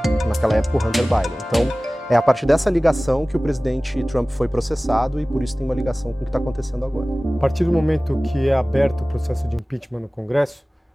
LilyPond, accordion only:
<<
  \new Staff \with { instrumentName = "Accordion" } { \time 4/4 \key g \dorian \tempo 4 = 100 c'1 | d'1 | c'1 | d'1 | }
  \new Staff \with { instrumentName = "Accordion" } { \clef bass \time 4/4 \key g \dorian << { <a, f f'>1 | <c g g'>1~ | <c g g'>1 | <a, f f'>1 | } \\ { d1 | d1~ | d1~ | d1 | } >> }
>>